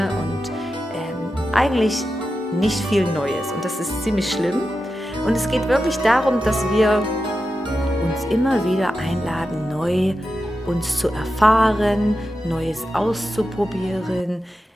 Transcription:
0.09 G1 G2 B3 D4 G4
0.51 D4 E4 B4 B5
0.73 D4 B4
0.94 D4 B4 B5
1.35 D2 C4 D4 F#4 A4
1.78 D4 F#4 C6
1.99 A3 F#4
2.19 C4 D4 F#4 A4 C6
2.62 G1 G2 B3 D4 G4 B4
2.83 F#4 D5
3.03 D4 E4 G4 C5 B5
3.24 F#4 D5
3.28 D5
3.47 D4 G4 B5
3.87 B1 B2 G3 D4 B4
4.29 C4 D4 G4 A4 B5
4.51 B3 G4
4.71 D4 G4 B5
5.12 B1 B2 F#3 D#4 B4
5.55 D#4 F#4 B5
5.76 E4 C#5
5.96 D#4 F#4 D#5 B5
6.39 C2 C3 G#3 F#4 D#5
6.49 E5
6.56 D#5
6.81 C4 D#4 F#4 G#5
7.03 D#4 C5
7.23 C4 D#4 F#4 G#4 G#5
7.66 C#2 C#3 B3 C#4 E4 A#4
8.09 B3 E4 G#5
8.50 B3 E4 G#4 G#5
8.93 F#1 F#2 B3 D#4 F#4
9.38 B3 C#4 D#4 F#5
9.59 B3
9.80 F#1 F#2 A#3 F#4 F#5
10.01 C#4
10.22 B1 B2 F#4 G#4 D#5 B5, triangle
10.44 D#4 B4 F#5
10.64 F#4 D#5 B5
10.86 D#4 B4 F#5
11.07 D#4 F#4 D#5 B5
11.27 D#4 B4 F#5
11.49 B3 E4 E5 B5
11.71 C#4 C#5 G#5
11.91 B3 B4 E5 B5
12.13 C#4 C#5 G#5
12.34 B3 E5 B5
12.55 C#4 C#5 G#5
12.75 A#1 A#2 A#3 F#4 E5 A#5
12.96 C#4 D#4 C#5 F#5
13.18 A#3 E4 E5 A#5
13.38 C#4 D#4 C#5 F#5
13.60 A#3 C#4 E5 A#5
13.81 C#4 C#5 F#5
14.00 B1 B2 D#4 D#5 B5

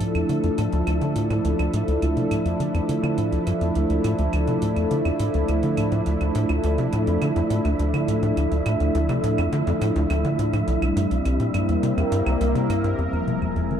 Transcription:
Already playing: F3 A3 D4 E4 A4 E5
0.00 A2, closed hi-hat
0.15 F2, closed hi-hat, claves
0.29 D3, closed hi-hat
0.44 F2, closed hi-hat
0.58 A2, closed hi-hat, claves
0.72 D2, closed hi-hat
0.87 D2, closed hi-hat, claves
1.01 D3, closed hi-hat
1.16 A2, closed hi-hat
1.30 A2, closed hi-hat, claves
1.45 D2, closed hi-hat
1.59 D2, closed hi-hat, claves
1.74 A2, closed hi-hat
1.88 D2, closed hi-hat
2.02 D2, closed hi-hat, claves
2.17 C3, closed hi-hat
2.31 A2, closed hi-hat, claves
2.45 F2, closed hi-hat
2.60 D3, closed hi-hat
2.74 F2, closed hi-hat, claves
2.89 D3, closed hi-hat
3.03 D3, closed hi-hat, claves
3.18 A2, closed hi-hat
3.32 D2, closed hi-hat
3.47 G2, closed hi-hat, claves
3.61 F2, closed hi-hat
3.75 D2, closed hi-hat
3.90 D2, closed hi-hat
4.04 A2, closed hi-hat, claves
4.19 D2, closed hi-hat
4.33 D2, closed hi-hat, claves
4.47 C3, closed hi-hat
4.62 A2, closed hi-hat
4.76 F2, closed hi-hat, claves
4.91 D3, closed hi-hat
5.05 F2, closed hi-hat, claves
5.20 A2, closed hi-hat
5.34 D2, closed hi-hat
5.48 D2, closed hi-hat, claves
5.63 D3, closed hi-hat
5.77 A2, closed hi-hat, claves
5.92 A2, closed hi-hat
6.06 D2, closed hi-hat
6.21 D2, closed hi-hat, claves
6.35 A2, closed hi-hat
6.49 D2, closed hi-hat, claves
6.64 D2, closed hi-hat
6.78 C3, closed hi-hat
6.93 A2, closed hi-hat, claves
7.07 F2, closed hi-hat
7.22 D3, closed hi-hat, claves
7.36 F2, closed hi-hat
7.50 A2, closed hi-hat
7.65 D2, closed hi-hat, claves
7.79 D2, closed hi-hat
7.94 D3, closed hi-hat, claves
8.08 A2, closed hi-hat
8.23 A2, closed hi-hat
8.37 D2, closed hi-hat, claves
8.52 D2, closed hi-hat
8.66 A2, closed hi-hat, claves
8.80 D2, closed hi-hat
8.95 D2, closed hi-hat
9.09 C3, closed hi-hat, claves
9.24 A2, closed hi-hat
9.38 F2, closed hi-hat, claves
9.53 D3, closed hi-hat
9.67 F2, closed hi-hat
9.81 A2, closed hi-hat, claves
9.96 D2, closed hi-hat
10.10 D2, closed hi-hat, claves
10.25 D3, closed hi-hat
10.39 A2, closed hi-hat
10.53 A2, closed hi-hat, claves
10.68 C2 G3, closed hi-hat
10.82 C2, closed hi-hat, claves
10.93 G2 C4, closed hi-hat
11.11 C2, closed hi-hat
11.22 C2 A#3, closed hi-hat, claves
11.40 A#2, closed hi-hat
11.54 G2, closed hi-hat, claves
11.69 E2 A#4, closed hi-hat
11.83 C3, closed hi-hat
11.97 E2, closed hi-hat, claves
12.12 G2, closed hi-hat
12.26 C2, closed hi-hat, claves
12.41 C2, closed hi-hat
12.55 C3, closed hi-hat
12.70 G2, closed hi-hat, claves
12.84 G2, closed hi-hat
12.98 F1 F2 F3 G#3 G#5, closed hi-hat
13.13 F2, closed hi-hat, claves
13.24 C3 G#4, closed hi-hat
13.29 G#3
13.42 F2, closed hi-hat, claves
13.56 F2, closed hi-hat
13.66 C5
13.71 D#3, closed hi-hat

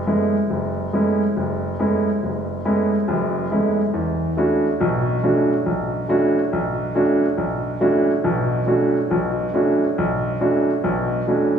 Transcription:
0.07 G#3 A3 B3 C#4 E4
0.50 F#1
0.93 G#3 A3 B3 C#4 E4
1.37 F#1
1.79 G#3 A3 B3 C#4 E4
2.23 F#1
2.65 G#3 A3 B3 C#4 E4
3.08 F#1 F#2
3.51 G#3 A3 B3 C#4 E4
3.94 E2
4.37 A3 C#4 D4 E4 F#4
4.80 B1 B2
5.23 A3 C#4 D4 E4 F#4
5.66 B1
6.09 A3 C#4 D4 E4 F#4
6.53 B1
6.95 A3 C#4 D4 E4 F#4
7.38 B1
7.80 A3 C#4 D4 E4 F#4
8.24 B1 B2
8.67 A3 C#4 D4 E4 F#4
9.11 B1 B2
9.54 A3 C#4 D4 E4 F#4
9.98 B1
10.41 A3 C#4 D4 E4 F#4
10.84 B1 B2
11.27 A3 C#4 D4 E4 F#4

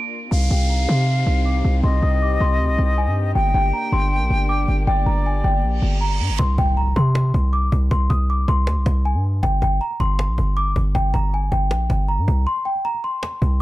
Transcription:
Already playing: A#3 D4 F4 D7
0.31 C2 C3 C4 D#4 G4 F5 C6, downlifter
0.51 C2 G5
0.70 A#5
0.89 C3 C6
1.27 C2
1.45 D6
1.65 C2
1.83 C2 D#5 C6
2.02 C2 D#6
2.22 D6
2.40 C2 C6
2.59 D2
2.69 C2
2.78 C2
2.98 G#5
3.07 G2
3.35 G1 A#3 D4 G5
3.54 G1 G5
3.73 A#5
3.92 G1 C6
4.21 A#1
4.30 G1
4.49 D6
4.68 G1
4.87 G1 D5 G5
5.06 G1 A#5
5.26 G#5
5.44 G1 G5
5.63 A#1, reverse cymbal
5.82 G1
6.01 A#5
6.20 G2
6.30 G1
6.39 C2 C6, cajon bass, impact
6.58 C2 G5, cajon bass
6.68 cajon slap
6.77 A#5, cajon slap
6.87 cajon slap
6.96 C3 C6, cajon bass
7.15 cajon slap
7.34 C2, cajon bass
7.53 D6, cajon slap
7.63 cajon slap
7.72 C2, cajon bass
7.82 cajon slap
7.91 C2 C6, cajon bass
8.00 cajon slap
8.10 C2 D#6, cajon bass
8.20 cajon slap
8.29 D6, cajon slap
8.39 cajon slap
8.48 C2 C6, cajon bass
8.67 D2, cajon slap
8.76 C2, cajon slap
8.86 C2, cajon bass, cajon slap
8.95 cajon slap
9.05 G#5, cajon slap
9.15 G2, cajon slap
9.24 cajon slap
9.34 cajon slap
9.43 G1 G5, cajon bass
9.52 cajon slap
9.62 G1 G5, cajon bass
9.72 cajon slap
9.81 A#5, cajon slap
9.91 cajon slap
10.00 G1 C6, cajon bass
10.19 cajon slap
10.28 A#1, cajon slap
10.38 G1, cajon bass
10.47 cajon slap
10.57 D6, cajon slap
10.67 cajon slap
10.76 G1, cajon bass
10.85 cajon slap
10.95 G1 G5, cajon bass
11.04 cajon slap
11.14 G1 A#5, cajon bass
11.24 cajon slap
11.33 G#5, cajon slap
11.43 cajon slap
11.52 G1 G5, cajon bass
11.71 A#1, cajon slap
11.80 cajon slap
11.90 G1, cajon bass, cajon slap
11.99 cajon slap
12.08 A#5, cajon slap
12.18 G2, cajon slap
12.28 C2, cajon bass
12.33 cajon slap
12.42 cajon slap
12.47 C6, cajon slap
12.56 cajon slap
12.65 G5, cajon slap
12.75 cajon slap
12.85 A#5, cajon slap
12.95 cajon slap
13.04 C6, cajon slap
13.23 cajon slap
13.32 cajon slap
13.42 C2, cajon bass
13.51 cajon slap

